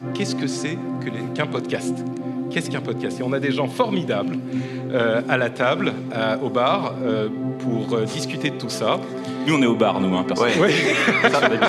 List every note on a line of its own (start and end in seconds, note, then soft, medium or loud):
0.00 11.68 C4 medium
0.00 2.22 D4 medium
0.00 7.78 F4 medium
0.00 1.12 A4 medium
0.00 3.66 D5 medium
2.55 11.68 G4 medium
3.30 11.68 A4 medium
4.07 11.68 E5 medium
8.55 11.68 E4 medium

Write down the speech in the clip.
Qu'est-ce que c'est qu'un podcast? Qu'est-ce qu'un podcast? Et on a des gens formidables euh, à la table, au bar, pour discuter de tout ça. Nous, on est au bar, nous, hein, Oui. ça,